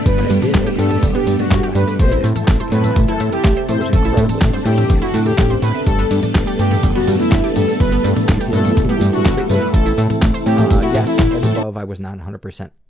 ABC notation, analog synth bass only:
X:1
M:4/4
L:1/8
Q:1/4=124
K:Ador
V:1 name="Analog synth bass" clef=bass
G,,, G,, G,,, G,, G,,, G,, G,,, G,, | A,,, A,, A,,, A,, A,,, A,, A,,, A,, | A,,, A,, A,,, A,, A,,, A,, A,,, A,, | G,,, G,, G,,, G,, G,,, G,, G,,, G,, |
G,,, G,, G,,, G,, G,,, G,, G,,, G,, | A,,, A,, A,,, A,, A,,, A,, A,,, A,, |]